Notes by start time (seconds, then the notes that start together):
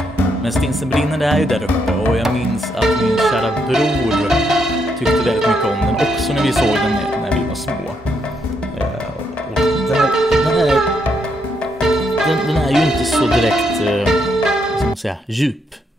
0.00 cowbell, djembe slap, djembe tone
0.18 djembe slap, high conga, djembe tone, djembe bass
0.37 djembe slap, high conga
0.55 bombo low, cowbell, djembe slap, high conga, djembe tone, low conga, djembe bass
0.74 djembe slap, high conga
0.93 bombo rim, cowbell, djembe slap, high conga, djembe tone
1.11 bombo rim
1.31 cowbell, djembe slap, djembe tone, high conga, low conga
1.50 cowbell, djembe slap
1.69 djembe slap, high conga, djembe tone, djembe bass
1.87 bombo rim, cowbell, djembe tone, high conga, djembe bass
2.06 bombo rim, bombo low, low conga, djembe bass
2.25 cowbell, djembe slap, djembe bass
2.44 djembe slap, high conga
2.63 cowbell, djembe slap
2.81 A4, bombo low, cowbell, high conga, low conga, djembe bass
3.00 bombo rim, high conga
3.17 G4, bombo rim, cowbell
3.37 bombo rim, djembe slap
3.56 cowbell, djembe slap, high conga, djembe tone, low conga
3.74 E4, bombo rim, cowbell
3.94 djembe slap, high conga, djembe bass
4.11 D4, cowbell, high conga
4.30 E4, bombo rim, bombo low, low conga
4.49 E4, cowbell, djembe slap
4.69 djembe tone
4.87 bombo rim, cowbell
5.05 A4, bombo low, cowbell, high conga, low conga, djembe bass
5.26 bombo rim, high conga
5.41 G4, bombo rim, cowbell
5.63 bombo rim, djembe slap
5.81 bombo low, cowbell, djembe slap, high conga, djembe tone, low conga
5.99 E4, bombo rim, cowbell
6.19 djembe slap, high conga, djembe bass
6.37 D4, cowbell, high conga
6.56 E4, bombo rim, bombo low, low conga
6.75 G4, cowbell, djembe slap
6.94 djembe tone
7.12 bombo rim, cowbell
7.31 bombo low, cowbell, high conga, low conga, djembe bass
7.50 bombo rim, high conga
7.68 bombo rim, cowbell
7.87 bombo rim, djembe slap
8.05 bombo low, cowbell, djembe slap, high conga, djembe tone, low conga
8.24 bombo rim, cowbell, high conga
8.44 djembe slap, high conga, djembe bass
8.62 cowbell, high conga
8.81 bombo rim, bombo low, low conga
9.00 cowbell, djembe slap
9.19 djembe tone
9.37 bombo rim, cowbell
9.56 A4, bombo low, cowbell, low conga, djembe bass
9.75 high conga
9.93 G4, bombo rim, cowbell, djembe slap
10.12 A4, djembe slap
10.31 A4, bombo low, cowbell, djembe slap, djembe tone, low conga
10.50 bombo rim, cowbell, djembe slap, high conga
10.69 G4, djembe slap, high conga, djembe bass
10.87 bombo rim, cowbell, high conga
11.06 bombo rim, bombo low, low conga
11.24 bombo rim, cowbell, djembe slap
11.44 djembe slap, djembe tone
11.62 bombo rim, cowbell, high conga
11.81 A4, bombo low, cowbell, high conga, low conga, djembe bass
12.00 bombo rim, high conga
12.18 G4, bombo rim, cowbell
12.37 bombo rim, djembe slap
12.55 bombo low, cowbell, djembe slap, high conga, djembe tone, low conga
12.74 E4, bombo rim, cowbell, high conga
12.94 djembe slap, high conga, djembe bass
13.12 D4, cowbell
13.31 E4, bombo rim, bombo low, low conga
13.50 E4, cowbell, djembe slap
13.70 djembe tone
13.87 bombo rim, cowbell
14.05 A4, bombo low, cowbell, high conga, low conga, djembe bass
14.24 bombo rim, high conga
14.43 G4, bombo rim, cowbell
14.61 bombo rim, djembe slap
14.80 bombo low, cowbell, djembe slap, high conga, djembe tone, low conga